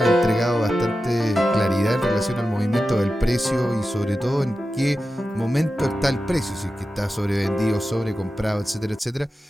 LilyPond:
<<
  \new Staff \with { instrumentName = "Grand piano" } { \time 4/4 \key c \major \tempo 4 = 79 <f' b'>4 <f' a'>4 <c'' e''>8. <a' c''>16 <b' d''>4 | <g' d''>4 <g' c''>2 r4 | r2 <e' g' c''>2 | }
  \new Staff \with { instrumentName = "Grand piano" } { \time 4/4 \key c \major f16 a16 f'16 d'16 f16 a16 f'16 d'16 g16 g16 e'16 c'16 g16 g16 f'16 b16 | c16 g16 e'16 c'16 c16 g16 e'16 c'16 c16 g16 e'16 c'16 c16 g16 e'16 c'16 | <c, g,>1 | }
>>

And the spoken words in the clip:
ha entregado bastante claridad en relación al movimiento del precio y sobre todo en qué momento está el precio, si es que está sobrevendido, sobrecomprado, etcétera, etcétera,